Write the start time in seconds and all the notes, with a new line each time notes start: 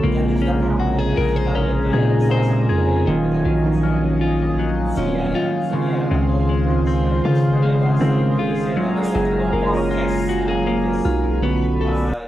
Already playing: A4
0.01 A#1 C#3 G#3 A#3 C4 G#4 A#4 G#5 A#5
0.06 F4
0.41 C#4
0.58 C3 G#3 A#3 C4
0.63 C#3 F4
0.79 F#4
0.98 G#4
1.17 A#1 A#4
1.36 C5
1.55 C#4 A#4
1.91 A#2 C#3 G#3 A#3 C4 G#4
1.95 D#4
2.31 C5
2.50 C#4 F4
2.69 F2 F4 G#4
2.88 C#4 F4
3.05 D#1 D#3 F#3 A#3 C#4 D#5 F5
3.09 F4
3.45 A#1 F#3
3.62 D#3 F3 A#3 C#4
3.66 F#3 D#4
3.83 C#4
4.21 F4
4.59 F#3
4.95 D#1 D#3 F#3 A#3 C#4
4.99 F4
5.35 F4
5.71 C#3 D#3 G#3 C4 C#4 G#4 C5 C6
5.75 F4
6.11 C#2 C#3
6.49 G#3
6.66 D#3 G#3 C4 C#4
6.70 F4
6.87 C4
7.25 C#3 F4
7.63 G#3
7.99 C#3 D#3 G#3 C4 C#4
8.03 F4
8.39 F4
8.75 F#3 G#3 A3 C#4 G#5 A#5
8.79 F4
8.84 A#3
9.15 F#1 F#3 G#4
9.53 F#1 A#3 A#4
9.70 F#3 G#3 A#3 C#4
9.74 F4 C#5
9.91 F4
10.29 F#4 C#5 F5
10.48 G#4 A#4 C#5
10.67 A#3 F#4 A#4
10.86 F4 G#4
11.05 B1 D#4 F4 F#4
11.24 C#4 F4
11.41 D3 A3 B3 C#4 A4 B4 C#5 B5
11.45 F#4
11.81 A4